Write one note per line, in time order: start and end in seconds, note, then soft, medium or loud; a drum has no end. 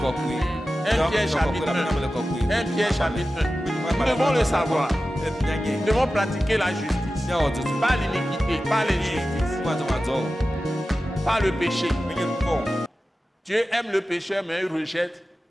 0.00 7.37 D#3 medium
0.00 0.88 F#3 medium
0.00 1.40 F#3 medium
0.00 0.88 A#3 medium
0.00 1.40 A#3 medium
0.00 0.89 C#4 medium
0.00 1.40 C#4 medium
0.00 1.40 D#4 medium
0.00 0.88 F#4 medium
0.00 0.89 F#4 medium
0.00 0.42 A#4 medium
0.00 0.88 F#5 medium
0.15 0.43 D#3 medium
0.15 0.34 C#4 medium
0.15 0.28 F#4 medium
0.15 0.27 A#4 medium
0.15 open hi-hat medium
0.28 muted clean electric guitar stroke soft
0.28 low conga medium
0.41 0.57 D#2 medium
0.41 0.67 C5 loud
0.41 muted clean electric guitar stroke soft
0.41 kick loud
0.41 closed hi-hat medium
0.41 high conga medium
0.55 0.65 C#4 medium
0.55 0.65 F#4 medium
0.55 0.65 A#4 medium
0.66 0.82 D#3 medium
0.66 0.80 C#4 medium
0.66 0.81 F#4 medium
0.66 0.80 A#4 medium
0.66 0.92 C#5 loud
0.66 open hi-hat medium
0.81 muted clean electric guitar stroke soft
0.91 1.08 C#2 medium
0.91 1.41 F#3 soft
0.91 1.41 A#3 soft
0.91 1.41 C#4 soft
0.91 1.41 F4 medium
0.91 1.40 A#4 medium
0.91 1.35 A#4 medium
0.91 1.40 A#5 medium
0.91 kick loud
0.91 snare loud
0.91 clap medium
0.91 closed hi-hat medium
1.05 1.15 C#4 medium
1.05 1.16 F#4 medium
1.05 1.16 A#4 medium
1.05 muted conga soft
1.05 high conga soft
1.16 1.32 D#2 medium
1.16 open hi-hat medium
1.16 low conga medium
1.30 muted clean electric guitar stroke soft
1.35 3.36 G#3 medium
1.35 1.41 C5 medium
1.40 1.57 F2 medium
1.40 3.40 F3 medium
1.40 3.39 G#3 medium
1.40 3.37 C4 medium
1.40 1.59 C4 medium
1.40 3.39 C4 medium
1.40 3.37 D#4 medium
1.40 1.60 D#4 medium
1.40 3.38 F4 medium
1.40 3.40 F4 medium
1.40 3.37 G#4 medium
1.40 1.60 G#4 medium
1.40 1.67 A#4 medium
1.40 3.37 G#5 medium
1.40 kick loud
1.40 closed hi-hat medium
1.40 muted conga soft
1.40 low conga medium
1.66 1.82 F3 medium
1.66 1.80 C4 medium
1.66 1.80 D#4 medium
1.66 3.13 G#4 medium
1.66 1.81 G#4 medium
1.66 open hi-hat medium
1.66 high conga medium
1.81 1.93 C4 soft
1.81 1.93 D#4 medium
1.81 1.93 A#4 medium
1.90 2.07 C2 loud
1.90 kick loud
1.90 snare loud
1.90 clap medium
1.90 closed hi-hat medium
1.90 muted conga soft
1.90 high conga medium
2.05 muted clean electric guitar stroke soft
2.05 muted conga soft
2.15 2.31 F3 medium
2.15 2.35 C4 medium
2.15 open hi-hat medium
2.19 2.32 D#4 medium
2.19 2.31 G#4 medium
2.31 muted clean electric guitar stroke medium
2.31 low conga medium
2.41 2.57 F2 medium
2.41 kick loud
2.41 closed hi-hat medium
2.41 muted conga soft
2.41 high conga medium
2.57 2.68 C4 medium
2.57 2.68 D#4 medium
2.57 2.69 G#4 medium
2.66 2.82 F3 loud
2.66 2.82 C4 medium
2.66 2.82 D#4 medium
2.66 open hi-hat medium
2.71 2.81 G#4 medium
2.83 muted clean electric guitar stroke soft
2.90 3.08 C2 medium
2.90 kick loud
2.90 snare loud
2.90 clap medium
2.90 closed hi-hat medium
2.90 muted conga soft
3.05 3.17 C4 medium
3.05 3.18 D#4 medium
3.05 3.18 G#4 medium
3.05 muted conga soft
3.05 high conga soft
3.16 3.32 C#2 medium
3.16 muted clean electric guitar stroke soft
3.16 open hi-hat medium
3.16 low conga medium
3.31 muted clean electric guitar stroke medium
3.39 3.57 D#2 loud
3.39 5.38 F#3 medium
3.39 5.36 F#3 medium
3.39 7.36 A#3 medium
3.39 5.37 A#3 medium
3.39 7.36 C#4 medium
3.39 5.37 C#4 medium
3.39 3.59 C#4 loud
3.39 7.36 D#4 medium
3.39 3.48 D#4 soft
3.39 5.37 F4 medium
3.39 5.36 F5 medium
3.39 kick loud
3.39 closed hi-hat medium
3.39 muted conga soft
3.39 low conga medium
3.43 3.60 F#4 loud
3.43 3.68 F#4 medium
3.43 3.60 A#4 loud
3.49 5.41 F4 medium
3.65 3.82 D#3 loud
3.65 3.80 C#4 medium
3.65 3.80 F#4 medium
3.65 3.80 A#4 medium
3.65 open hi-hat medium
3.65 high conga medium
3.70 3.93 G#4 loud
3.80 3.91 C#4 medium
3.80 3.91 F#4 medium
3.80 3.92 C5 medium
3.90 4.07 A#1 loud
3.90 4.18 A#4 loud
3.90 kick loud
3.90 snare loud
3.90 clap medium
3.90 closed hi-hat medium
3.90 high conga medium
4.05 muted clean electric guitar stroke soft
4.16 4.43 D#3 medium
4.16 4.34 C#4 medium
4.16 4.29 F#4 medium
4.16 4.94 G#4 medium
4.16 4.28 A#4 medium
4.16 open hi-hat medium
4.29 muted clean electric guitar stroke soft
4.29 low conga medium
4.41 4.57 D#2 medium
4.41 kick loud
4.41 closed hi-hat medium
4.41 high conga medium
4.55 4.66 C#4 medium
4.55 4.67 F#4 medium
4.55 4.68 A#4 medium
4.65 4.82 D#3 medium
4.65 4.81 C#4 medium
4.65 4.79 F#4 medium
4.65 4.79 A#4 medium
4.65 open hi-hat medium
4.80 muted clean electric guitar stroke soft
4.90 5.07 F1 loud
4.90 5.39 A#4 loud
4.90 kick loud
4.90 snare loud
4.90 clap medium
4.90 closed hi-hat medium
4.90 muted conga soft
5.05 5.17 C#4 medium
5.05 5.18 F#4 medium
5.05 5.17 A#4 medium
5.05 high conga soft
5.16 5.32 F#1 medium
5.16 muted clean electric guitar stroke soft
5.16 open hi-hat medium
5.16 low conga medium
5.32 muted clean electric guitar stroke soft
5.39 5.57 G#1 loud
5.39 7.36 F#3 medium
5.39 7.38 G#3 medium
5.39 7.36 A#3 medium
5.39 7.37 C#4 medium
5.39 6.63 D#4 medium
5.39 7.37 D#4 medium
5.39 6.63 D#5 medium
5.39 kick loud
5.39 closed hi-hat medium
5.39 muted conga soft
5.39 low conga medium
5.44 5.60 C#4 medium
5.44 5.61 F#4 medium
5.44 6.88 G#4 medium
5.44 5.61 A#4 medium
5.54 muted conga soft
5.65 5.81 G#2 loud
5.65 5.81 C#4 medium
5.65 open hi-hat medium
5.65 high conga medium
5.70 5.81 F#4 medium
5.70 5.81 A#4 medium
5.82 5.92 C#4 medium
5.82 5.92 F#4 medium
5.82 5.93 C5 medium
5.91 6.07 D#2 loud
5.91 kick loud
5.91 snare loud
5.91 clap medium
5.91 closed hi-hat medium
5.91 muted conga soft
5.91 high conga medium
6.04 muted clean electric guitar stroke soft
6.04 muted conga soft
6.14 6.43 G#2 loud
6.14 6.34 C#4 medium
6.14 6.30 F#4 medium
6.14 6.30 A#4 medium
6.14 open hi-hat medium
6.30 muted clean electric guitar stroke soft
6.30 low conga medium
6.41 6.57 G#1 medium
6.41 muted clean electric guitar stroke soft
6.41 kick loud
6.41 closed hi-hat medium
6.41 muted conga soft
6.41 high conga medium
6.54 6.66 C#4 medium
6.54 6.66 F#4 medium
6.54 6.67 A#4 medium
6.54 muted conga soft
6.65 6.81 G#2 medium
6.65 6.81 C#4 medium
6.65 6.80 F#4 medium
6.65 7.38 G#4 medium
6.65 6.79 A#4 medium
6.65 7.39 G#5 medium
6.65 open hi-hat medium
6.80 muted clean electric guitar stroke soft
6.90 7.07 A#1 medium
6.90 kick loud
6.90 snare loud
6.90 clap medium
6.90 closed hi-hat medium
7.04 7.15 C#4 medium
7.04 7.15 F#4 medium
7.04 7.16 A#4 medium
7.04 high conga soft
7.15 7.31 C2 medium
7.15 muted clean electric guitar stroke soft
7.15 open hi-hat medium
7.15 low conga medium
7.29 muted clean electric guitar stroke soft
7.39 7.57 C#2 medium
7.39 9.11 G#3 medium
7.39 9.12 A#3 medium
7.39 7.58 D#4 loud
7.39 9.12 D#4 soft
7.39 7.47 E4 soft
7.39 7.58 F4 medium
7.39 9.12 G#4 medium
7.39 7.64 A#4 medium
7.39 7.59 A#4 medium
7.39 9.12 F5 medium
7.39 kick loud
7.39 closed hi-hat medium
7.39 low conga medium
7.48 9.16 F4 medium
7.54 muted conga soft
7.63 7.80 C#3 medium
7.63 7.79 D#4 medium
7.63 7.78 F4 medium
7.63 8.15 C5 loud
7.63 open hi-hat medium
7.63 high conga medium
7.67 7.79 A#4 medium
7.79 7.90 D#4 medium
7.79 7.91 F4 medium
7.79 7.92 C5 medium
7.89 8.06 G#1 medium
7.89 muted clean electric guitar stroke soft
7.89 kick loud
7.89 snare loud
7.89 clap medium
7.89 closed hi-hat medium
7.89 muted conga soft
7.89 high conga medium
8.04 muted clean electric guitar stroke soft
8.04 muted conga soft
8.14 8.31 C#3 medium
8.14 8.34 D#4 medium
8.14 8.29 F4 medium
8.14 8.28 A#4 medium
8.14 8.40 C#5 loud
8.14 open hi-hat medium
8.30 muted clean electric guitar stroke soft
8.40 8.56 C#2 medium
8.40 8.66 C#5 loud
8.40 kick loud
8.40 closed hi-hat medium
8.40 muted conga soft
8.40 high conga medium
8.53 8.65 D#4 medium
8.53 8.66 F4 medium
8.53 8.66 A#4 medium
8.64 8.81 C#3 medium
8.64 8.80 D#4 medium
8.64 8.78 F4 medium
8.64 9.17 A#4 loud
8.64 8.77 A#4 medium
8.64 open hi-hat medium
8.78 muted clean electric guitar stroke soft
8.89 9.07 C#2 loud
8.89 kick loud
8.89 snare loud
8.89 clap medium
8.89 closed hi-hat medium
8.89 muted conga soft
9.03 9.15 D#4 medium
9.03 9.15 F4 medium
9.03 9.23 A#4 medium
9.03 muted conga soft
9.14 9.46 D#2 medium
9.14 11.11 F#3 medium
9.14 11.36 A#3 medium
9.14 11.11 A#3 medium
9.14 11.12 C#4 medium
9.14 11.36 F#4 medium
9.14 9.41 G#4 medium
9.14 11.35 C#5 medium
9.14 11.12 F5 medium
9.14 muted clean electric guitar stroke soft
9.14 open hi-hat medium
9.14 low conga medium
9.29 muted clean electric guitar stroke soft
9.39 9.58 F#3 medium
9.39 9.58 C#4 medium
9.39 9.59 F4 medium
9.39 9.79 F#4 medium
9.39 kick loud
9.39 closed hi-hat medium
9.39 low conga medium
9.64 9.81 D#3 medium
9.64 9.78 F#3 medium
9.64 9.77 C#4 medium
9.64 9.77 F4 medium
9.64 open hi-hat medium
9.64 high conga medium
9.78 9.89 F#3 medium
9.78 9.89 C#4 soft
9.78 9.92 F4 medium
9.78 9.91 F#4 medium
9.89 10.06 A#1 loud
9.89 11.12 A#4 medium
9.89 muted clean electric guitar stroke soft
9.89 kick loud
9.89 snare loud
9.89 clap medium
9.89 closed hi-hat medium
9.89 muted conga soft
9.89 high conga medium
10.14 10.31 D#3 medium
10.14 10.33 F#3 medium
10.14 10.29 C#4 medium
10.14 10.28 F4 medium
10.14 open hi-hat medium
10.29 muted clean electric guitar stroke soft
10.40 10.57 D#2 medium
10.40 muted clean electric guitar stroke soft
10.40 kick loud
10.40 closed hi-hat medium
10.40 muted conga soft
10.40 high conga medium
10.54 10.64 F#3 medium
10.54 10.65 C#4 medium
10.54 10.65 F4 loud
10.54 muted conga soft
10.64 10.81 D#3 loud
10.64 10.80 F#3 medium
10.64 10.78 C#4 medium
10.64 10.78 F4 medium
10.64 open hi-hat medium
10.79 muted clean electric guitar stroke soft
10.90 11.07 F#1 loud
10.90 kick loud
10.90 snare loud
10.90 clap medium
10.90 closed hi-hat medium
11.04 11.14 F#3 medium
11.04 11.15 C#4 medium
11.04 11.15 F4 medium
11.15 11.31 G#1 medium
11.15 muted clean electric guitar stroke soft
11.15 open hi-hat medium
11.15 low conga medium
11.29 muted clean electric guitar stroke medium
11.39 11.57 A#1 loud
11.39 12.86 C#3 medium
11.39 12.62 G#3 medium
11.39 12.86 G#3 medium
11.39 12.86 A#3 medium
11.39 12.62 C4 medium
11.39 12.86 C#4 medium
11.39 12.63 C#4 medium
11.39 11.59 C#4 medium
11.39 12.86 D#4 medium
11.39 11.59 D#4 medium
11.39 12.64 D#4 medium
11.39 11.59 G#4 medium
11.39 11.67 A#4 medium
11.39 12.86 C5 medium
11.39 12.86 F5 medium
11.39 kick loud
11.39 closed hi-hat medium
11.39 muted conga soft
11.39 low conga medium
11.54 muted conga soft
11.65 11.82 A#2 loud
11.65 11.80 C#4 medium
11.65 11.80 D#4 medium
11.65 11.80 G#4 medium
11.65 12.13 C5 loud
11.65 open hi-hat medium
11.65 high conga medium
11.80 11.90 C#4 medium
11.80 11.91 D#4 medium
11.80 11.92 A#4 medium
11.90 12.07 F2 loud
11.90 kick loud
11.90 snare loud
11.90 clap medium
11.90 closed hi-hat medium
11.90 high conga medium
12.04 muted clean electric guitar stroke soft
12.16 12.32 A#2 loud
12.16 12.34 C#4 medium
12.16 12.30 D#4 medium
12.16 12.29 G#4 medium
12.16 12.40 C#5 loud
12.16 open hi-hat medium
12.31 muted clean electric guitar stroke soft
12.41 12.57 A#1 medium
12.41 12.66 C#5 loud
12.41 muted clean electric guitar stroke soft
12.41 kick loud
12.41 closed hi-hat medium
12.41 muted conga soft
12.41 high conga medium
12.55 12.65 C#4 medium
12.55 12.66 D#4 medium
12.55 12.66 G#4 medium
12.55 muted conga soft
12.65 12.82 A#2 medium
12.65 12.86 G#3 medium
12.65 12.86 C4 soft
12.65 12.80 C#4 medium
12.65 12.86 C#4 soft
12.65 12.80 D#4 medium
12.65 12.86 D#4 medium
12.65 12.79 G#4 medium
12.65 12.86 D#5 loud
12.65 open hi-hat medium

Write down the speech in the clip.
Amen. 1 Pierre chapitre 1. 1 Pierre chapitre 1. Nous devons le savoir. Nous devons pratiquer la justice. Pas l'iniquité, pas l'injustice, pas le péché. Dieu aime le pécheur, mais il rejette.